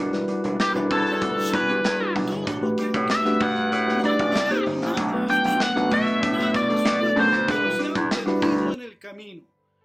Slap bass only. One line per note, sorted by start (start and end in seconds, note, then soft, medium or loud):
0.00 0.23 E1 loud
0.44 0.57 E1 medium
0.75 0.88 E1 medium
0.91 1.22 E2 loud
1.22 1.48 D2 medium
1.54 1.80 E2 medium
1.85 1.98 E2 medium
2.15 2.29 B1 medium
2.31 2.47 G1 medium
2.47 2.73 A1 loud
2.94 3.07 A2 medium
3.41 3.73 G2 medium
3.73 3.99 A2 loud
4.19 4.33 A1 medium
4.35 4.48 C2 medium
4.66 4.79 G1 medium
4.82 4.95 A1 medium
4.97 5.23 B1 loud
5.45 5.58 B1 medium
5.76 5.89 B1 medium
5.92 6.23 B2 loud
6.23 6.55 A2 loud
6.55 6.81 B2 medium
6.85 6.98 B2 medium
7.16 7.29 F#2 medium
7.32 7.50 D2 medium
7.48 7.74 E1 loud
7.96 8.08 E2 loud
8.42 8.68 D2 medium